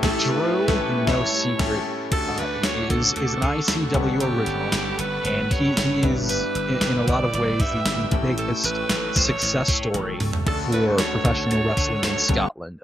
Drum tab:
CC |x-----------x---|x---------------|----------------|----------------|
HH |----------------|x-x-x-x-x-x-x-x-|x-x-x-x-x-x-x-x-|x-x-x-x-x-x-x-x-|
TB |----------------|----x-------x---|----x-------x---|----x-------x---|
SD |o----o--o---o---|----o-------o---|----o-------o---|----o-------o---|
T1 |----------------|----------------|----------------|----------------|
T2 |----------------|----------------|----------------|----------------|
FT |----------------|----------------|----------------|----------------|
BD |o----o--o---o---|o-----o---o---o-|----------o---o-|------o---o---o-|

CC |----------------|x---------------|
HH |x-x-x-x-x-x-x-o-|--x-x-x-x-x-x-x-|
TB |----x-----------|----x-------x---|
SD |----o-----------|----o-------o---|
T1 |------------o---|----------------|
T2 |--------------o-|----------------|
FT |---------------o|----------------|
BD |------o---o-----|o-----o---o---o-|